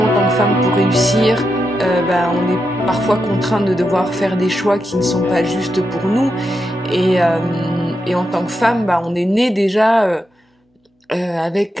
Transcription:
Already playing: F#2 B2 F#3 B3 D4 F#5
0.06 F#4 E5
0.50 D4
0.94 B1 B2 G4 D5
1.39 D4
1.85 B3 E4 G4
2.32 D4
2.79 B1 A3 E5
3.29 B2 G3
3.81 G3 D4 G4 D5
4.38 D4
4.91 B1 B2 F#3 D4 B4
4.99 B2
5.06 D4
5.14 F#4
5.20 B4
5.28 F#5

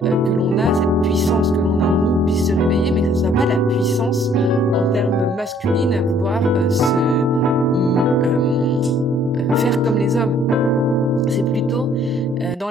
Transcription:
Already playing: C3 A3 D4 E4 F#4 G4 A4 B4
0.12 E4 A4
0.51 D4 G4
0.64 E2 G#3 D4 F#4
0.69 G#4
1.25 E2 G#3 D4 F#4
1.29 G#4
1.79 E2 G#3 D4 F#4
1.83 G#4
2.56 E2 G#3 D4 F#4
2.60 B4
3.33 A2 B3 C#4 F#4 G4 B4
4.33 A2 B3 C#4 F#4 G4
4.37 C#5
4.50 G4 C#5
4.73 B4 E5
5.12 C#5 G5
5.64 G2 B3 E4 F4 A4
5.68 B4
6.41 G2 B3 E4 F4 A4
6.45 B4
6.79 C3 B3 D4 E4 A4
7.41 C3 B3 D4 E4
7.45 A4
7.95 C3 B3 D4 E4
7.99 A4
8.06 B4
9.49 C3 A#3 D4 D#4 A4
9.53 A#4
9.58 E4
10.49 C3 A#3 D4 E4 A4
10.53 C5

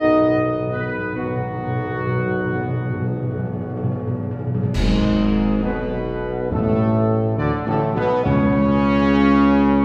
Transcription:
Already playing: B1 D#3 B3 D#4 D#5
0.00 B2
0.07 B2
0.15 B2
0.22 B2
0.29 B2
0.37 B2
0.44 B2
0.60 B2
0.67 B2 B3
0.73 B2 B4
0.83 B2
0.90 B2
0.98 B2
1.06 B2
1.14 B1 B2 D#3 F#3 B3 F#4
1.21 B2
1.29 B2
1.37 B2
1.44 B2
1.52 B2
1.60 B2
1.68 B2
1.76 B2
1.84 B2
1.91 B2
1.99 B2
2.07 B2
2.15 B2
2.23 B2
2.31 B2
2.38 B2
2.46 B2
2.53 B2
2.61 B2
2.69 B2
2.77 B2
2.85 B2
2.93 B2
3.00 B2
3.08 B2
3.16 B2
3.23 B2
3.30 B2
3.38 B2
3.45 B2
3.53 B2
3.61 B2
3.69 B2
3.77 B2
3.84 B2
3.92 B2
3.99 B2
4.08 B2
4.15 B2
4.23 B2
4.31 B2
4.39 B2
4.47 B2
4.55 B2
4.63 B2
4.75 G#1 G#2 G#3 G#4, concert bass drum, crash
5.63 B1 B2 B3 B4
6.51 A1 E2 A2 A3 A4
7.37 D2 D3 D4 D5
7.66 A1 A2 A3 A4
7.95 B1 B2 B3 B4
8.24 C#2 E2 C#3 C#4 C#5

